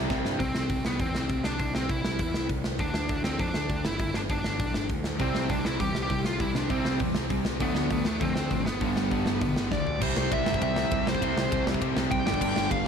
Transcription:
Already playing: overdriven electric guitar C3
0.10 picked electric bass C2, overdriven electric guitar C3 G3 C4 E4 G4, kick, snare
0.25 picked electric bass G2, snare
0.40 picked electric bass C2, lead electric guitar C4, kick, open hi-hat
0.55 picked electric bass C2, snare
0.70 picked electric bass C2, kick, open hi-hat
0.85 picked electric bass C2, lead electric guitar B3, snare
1.00 picked electric bass E2, lead electric guitar C4, kick, open hi-hat
1.15 picked electric bass C2, snare
1.29 picked electric bass C2, kick, open hi-hat
1.44 lead electric guitar D4, snare
1.59 picked electric bass C2, kick, open hi-hat
1.75 picked electric bass C2, lead electric guitar C4, snare
1.89 picked electric bass C2, lead electric guitar E4, kick, open hi-hat
2.04 picked electric bass C2, snare
2.19 picked electric bass E2, kick, open hi-hat
2.34 picked electric bass C2, snare
2.49 picked electric bass C2, kick, open hi-hat
2.64 snare
2.79 picked electric bass D2, lead electric guitar D4, kick, open hi-hat
2.94 picked electric bass D2, snare
3.09 picked electric bass D2, kick, open hi-hat
3.24 picked electric bass D2, lead electric guitar C4, snare
3.39 picked electric bass F2, lead electric guitar D4, kick, open hi-hat
3.54 picked electric bass D2, snare
3.70 picked electric bass D2, kick, open hi-hat
3.85 picked electric bass G1, lead electric guitar E4, snare
3.99 picked electric bass G1, lead electric guitar E4, kick, open hi-hat
4.14 picked electric bass G1, lead electric guitar D4, snare
4.29 picked electric bass G1, lead electric guitar D4, kick, open hi-hat
4.44 picked electric bass G1, snare
4.60 picked electric bass B1, kick, open hi-hat
4.74 picked electric bass G1, snare
4.89 picked electric bass D2, kick, open hi-hat
5.04 snare
5.19 picked electric bass C2, overdriven electric guitar C3 G3 C4, lead electric guitar C4, kick, open hi-hat
5.34 picked electric bass C2, snare
5.49 picked electric bass C2, overdriven electric guitar C3 G3 C4, lead electric guitar D4, kick, open hi-hat
5.65 picked electric bass C2, lead electric guitar E4, snare
5.79 picked electric bass E2, overdriven electric guitar C3 G3 C4, lead electric guitar G4, kick, open hi-hat
5.94 picked electric bass C2, snare
6.03 lead electric guitar G4
6.09 picked electric bass C2, overdriven electric guitar C3 G3 C4, kick, open hi-hat
6.25 lead electric guitar F4, snare
6.39 picked electric bass C2, overdriven electric guitar C3 G3 C4, lead electric guitar E4, kick, open hi-hat
6.55 picked electric bass C2, lead electric guitar D4, snare
6.69 picked electric bass C2, overdriven electric guitar C3 G3 C4, lead electric guitar C4, kick, open hi-hat
6.85 picked electric bass C2, snare
6.99 picked electric bass E2, overdriven electric guitar C3 G3 C4, kick, open hi-hat
7.15 picked electric bass C2, snare
7.30 picked electric bass C2, overdriven electric guitar C3 G3 C4, kick, open hi-hat
7.45 snare
7.59 picked electric bass D2, overdriven electric guitar D3 F3 A3 D4, lead electric guitar B3, kick, open hi-hat
7.75 picked electric bass D2, snare
7.90 picked electric bass D2, overdriven electric guitar D3 F3 A3 D4, lead electric guitar B3, kick, open hi-hat
8.05 picked electric bass D2, lead electric guitar A3, snare
8.21 picked electric bass F2, overdriven electric guitar D3 F3 A3 D4, lead electric guitar C4, kick, open hi-hat
8.36 picked electric bass D2, snare
8.51 picked electric bass A1, overdriven electric guitar D3 F3 A3 D4, kick, open hi-hat
8.66 picked electric bass G1, lead electric guitar B3, snare
8.81 picked electric bass G1, overdriven electric guitar G2 D3 G3, kick, open hi-hat
8.96 picked electric bass G1, snare
9.11 picked electric bass G1, overdriven electric guitar G2 D3 G3, kick, open hi-hat
9.26 picked electric bass G1, snare
9.41 picked electric bass B1, overdriven electric guitar G2 D3 G3, kick, open hi-hat
9.56 picked electric bass G1, snare
9.71 picked electric bass D2, overdriven electric guitar G2 D3 G3, lead electric guitar D5, kick, snare
9.87 floor tom
10.01 picked electric bass C2, overdriven electric guitar C3 G3 C4 E4, lead electric guitar C5, kick, crash
10.17 picked electric bass C2, snare
10.31 picked electric bass C2, overdriven electric guitar C3 G3 C4, lead electric guitar E5, kick, ride
10.46 picked electric bass G1, snare
10.54 kick
10.62 picked electric bass C2, overdriven electric guitar C3 G3 C4, lead electric guitar E5, kick, ride
10.76 snare
10.91 picked electric bass C2, overdriven electric guitar C3 G3 C4, kick, ride
11.07 picked electric bass C2, lead electric guitar C5, snare
11.15 kick
11.21 picked electric bass C2, overdriven electric guitar C3 G3 C4 E4, kick, ride
11.37 picked electric bass C2, snare
11.51 picked electric bass C2, overdriven electric guitar C3 G3 C4, kick, ride
11.67 picked electric bass C2, snare
11.74 kick
11.81 picked electric bass C2, overdriven electric guitar C3 G3 C4, kick, ride
11.96 picked electric bass C2, snare
12.11 picked electric bass C2, overdriven electric guitar C3 G3 C4, lead electric guitar G5, kick, ride
12.25 picked electric bass G1, overdriven electric guitar G2 D3 G3 B3 D4, lead electric guitar G5, snare
12.34 kick
12.41 picked electric bass G1, overdriven electric guitar G2 D3 G3, lead electric guitar G5, kick, crash
12.56 picked electric bass G1, snare
12.71 picked electric bass G1, overdriven electric guitar G2 D3 G3, lead electric guitar F5, kick, ride

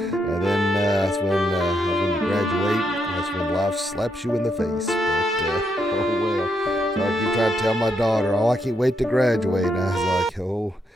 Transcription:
0.13 grand piano F4
0.43 viola A4
1.02 grand piano D4
1.31 viola G4
1.60 viola F4
1.91 grand piano D4
2.21 grand piano A3, viola D4
2.51 grand piano F4
3.40 grand piano D4
4.29 grand piano D4
4.59 grand piano A3
4.88 grand piano F4, viola A4
5.48 viola G4
5.77 grand piano D4, viola F4
6.38 viola G4
6.66 grand piano D4
6.96 grand piano A3, viola A4
7.26 grand piano F4
8.14 grand piano D4
9.04 grand piano D4
9.34 grand piano A3
9.64 grand piano F4
9.93 viola A#4

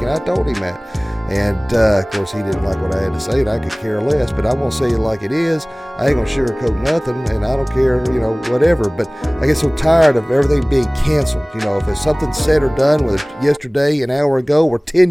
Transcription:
Already playing: felt piano A#3 C4 D4 F4 A4, harmonium C5 F5 G5 A5
0.16 closed hi-hat
0.36 analog synth bass A#1, kick, closed hi-hat
0.55 clap, closed hi-hat
0.95 analog synth bass A1, kick, closed hi-hat
1.35 analog synth bass C2, closed hi-hat
1.74 analog synth bass D2, felt piano G4 E5, kick, closed hi-hat
1.94 felt piano A4 F5
2.13 clap, closed hi-hat
2.33 felt piano F4 D5
2.50 analog synth bass D#2, harmonium F#3 C#5 F5 G#5, felt piano A#3 C#4 F4, kick, closed hi-hat, open hi-hat
2.55 felt piano F#4 G#4
2.73 closed hi-hat
2.92 closed hi-hat
3.32 kick, closed hi-hat
3.52 analog synth bass D#2
3.71 clap, closed hi-hat
4.10 analog synth bass C#2, kick, closed hi-hat
4.30 kick
4.51 analog synth bass D#2, closed hi-hat
4.90 analog synth bass C#2, kick, closed hi-hat
6.05 analog synth bass F1, harmonium G#3 D#5 G5 A#5, felt piano A#3 C4 D#4, kick, closed hi-hat
6.10 felt piano G4 G#4
6.47 closed hi-hat
6.67 analog synth bass G#1, kick, closed hi-hat
6.87 clap, closed hi-hat
7.26 analog synth bass G1, kick, closed hi-hat
7.67 analog synth bass A#1, closed hi-hat
8.04 analog synth bass C2, felt piano A#3 C4 D#4 G4 G#4, kick, closed hi-hat
8.45 clap, closed hi-hat
8.64 kick
8.84 closed hi-hat, open hi-hat
9.04 closed hi-hat
9.21 analog synth bass C#2, felt piano B3 D#4 E4, harmonium F#4 F#5 B5, kick, closed hi-hat
9.26 felt piano F#4 G#4
9.64 kick, closed hi-hat
9.83 analog synth bass C#2, closed hi-hat
10.02 clap, closed hi-hat
10.42 analog synth bass B1, kick, closed hi-hat
10.62 kick
10.83 analog synth bass C#2, closed hi-hat
11.21 analog synth bass B1, felt piano D#5, kick, closed hi-hat
11.61 felt piano F#5, clap, closed hi-hat
11.80 analog synth bass E1, kick
11.87 felt piano G#5
12.00 analog synth bass F#1, closed hi-hat, open hi-hat
12.14 felt piano A#5
12.20 closed hi-hat
12.36 analog synth bass G1, felt piano A#3 C4 D4, harmonium C5 F5 G5 A5, kick, closed hi-hat
12.41 felt piano F4 A4
12.79 closed hi-hat
12.99 analog synth bass A#1, kick, closed hi-hat
13.18 clap, closed hi-hat

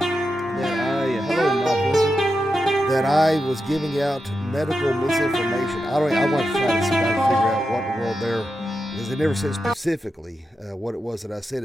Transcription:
Already playing: tanpura G2 C3 G3
0.01 sitar F4
0.52 tanpura G3
0.63 sitar F4
0.75 sitar E4
1.13 tanpura G3
1.29 sitar G4
1.66 sitar A#4
1.75 tanpura G2
1.94 sitar A4
2.18 sitar G4
2.37 tanpura C3
2.54 sitar F4
2.66 sitar G4
3.00 tanpura G3
3.62 tanpura G3
4.24 tanpura G2
4.70 sitar F4
4.87 tanpura C3
5.09 sitar E4
5.34 sitar F4
5.48 tanpura G3
6.09 tanpura G3, sitar E4
6.38 sitar F4
6.54 sitar G4
6.68 tanpura G2, sitar E4
6.81 sitar F4
6.91 sitar E4
7.04 sitar E4
7.17 sitar C4
7.30 sitar C4
7.35 tanpura C3
7.97 tanpura G3
8.59 tanpura G3
9.21 tanpura G2
9.65 sitar A#3

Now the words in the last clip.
that I hello Mike Hensley that I was giving out medical misinformation. I don't. I want to try to see if I can figure out what in the world they're because they never said specifically uh, what it was that I said.